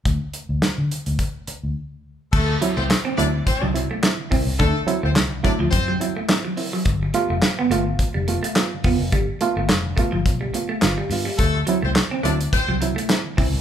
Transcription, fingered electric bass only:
X:1
M:4/4
L:1/16
Q:"Swing 16ths" 1/4=106
K:G
V:1 name="Fingered electric bass" clef=bass
D,, z2 D,, z D, z D,, z3 D,, z4 | D,,2 z C,, z2 D,,2 z C,,2 z3 C,, C,, | D,, z2 D,, C,,2 z D,, F,,2 z6 | G,,,2 z =F,,, z2 G,,,2 z F,,,2 z3 F,,, F,,, |
G,,, z2 G,,, =F,,,2 z G,,, B,,,2 z2 G,,, z G,, z | D,,2 z C,, z2 D,,2 z C,,2 z3 C,, C,, |]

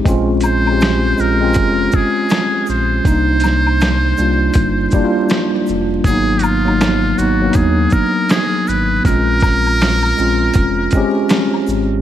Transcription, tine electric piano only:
X:1
M:4/4
L:1/16
Q:"Swing 16ths" 1/4=80
K:Bbdor
V:1 name="Tine electric piano"
[A,CDF]2 z [A,CDG]2 z [A,CDF] [A,CDF]6 z3 | [G,B,=DE]4- [G,B,DE] z [G,B,DF]3 z [G,B,D=EF]4- [G,B,DEF] z | [_G,B,_CE]2 z [G,B,CE]2 z [G,B,CE] [G,B,C=DE]6 z3 | [A,CDF]4- [A,CDF] z [A,CDF]3 z [A,CDG]4- [A,CDG] z |]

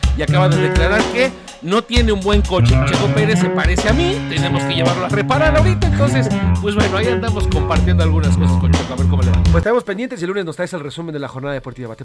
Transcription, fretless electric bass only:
X:1
M:4/4
L:1/16
Q:1/4=124
K:Bbphr
V:1 name="Fretless electric bass" clef=bass
z2 =D,2 ^F,6 z6 | z4 z B,, =C, D, C, D, E, F, G,2 z2 | [K:Db] D,4 D, D,2 C, z2 D,2 D,2 A,, z | =G,,2 C,2 =G, F,, z2 _G,,2 _G, z G,,2 G,,2 |
F,,4 F,, F,,2 _F,, z2 =F,,2 F,,2 _F,, z |]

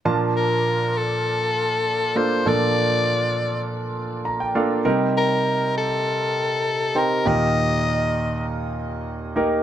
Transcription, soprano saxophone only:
X:1
M:4/4
L:1/8
Q:1/4=100
K:Bb
V:1 name="Soprano saxophone"
z B2 A4 c | d4 z4 | z B2 A4 B | e4 z4 |]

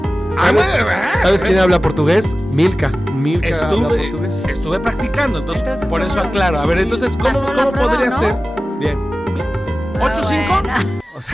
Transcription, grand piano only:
X:1
M:4/4
L:1/8
Q:1/4=109
K:Fdor
V:1 name="Grand piano"
A B c2 c3 z | z8 | c B c2 e3 z | z8 |
A B c2 c3 z |]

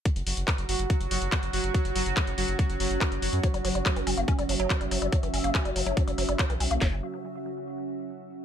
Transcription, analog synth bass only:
X:1
M:4/4
L:1/16
Q:1/4=142
K:none
V:1 name="Analog synth bass" clef=bass
z ^F,,, F,,, F,,, z F,,, F,,, F,,, z F,,, F,,, F,,, z F,,, F,,, F,,, | z ^F,,, F,,, F,,, z F,,, F,,, F,,, z F,,, F,,, F,,, z F,,, F,,, ^F,, | z ^F,,, F,,, F,,, z F,,, F,,, F,,, z F,,, F,,, F,,, z F,,, F,,, F,,, | z ^F,,, F,,, F,,, z F,,, F,,, F,,, z F,,, F,,, F,,, z B,,, B,,, B,,, |
^F,,,2 z12 z2 |]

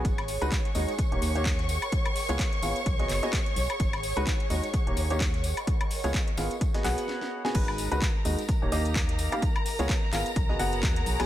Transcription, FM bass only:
X:1
M:4/4
L:1/16
Q:"Swing 16ths" 1/4=128
K:G#dor
V:1 name="FM bass" clef=bass
G,,,3 C,, z2 D,, z2 D,,, D,,4- D,, z | z3 C,, z2 G,,, z B,,,2 F,,, z3 B,,, z | G,,,3 C,, z2 D,, z2 D,,, D,,4- D,, z | z3 C,, z2 G,,, z3 B,,, z4 z |
G,,,3 C,, z2 D,, z2 D,,, D,,4- D,, z | z3 C,, z2 G,,, z B,,,2 F,,,2 D,,2 B,,, B,,, |]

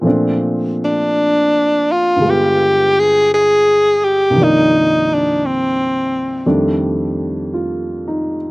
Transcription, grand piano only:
X:1
M:4/4
L:1/8
Q:"Swing" 1/4=57
K:Bb
V:1 name="Grand piano"
z8 | z6 F E |]
V:2 name="Grand piano" clef=bass
[B,,F,A,CD]4 [G,,D,_A,=B,F]4 | [C,,G,,E,F,B,d]4 [F,,E,G,A,D]4 |]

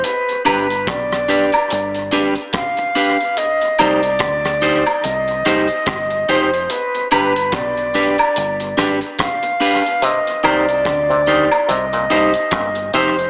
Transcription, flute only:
X:1
M:4/4
L:1/8
Q:"Swing 16ths" 1/4=72
K:Cm
V:1 name="Flute"
=B B d3 z f2 | e d3 e3 c | =B B d3 z f2 | e d3 e3 c |]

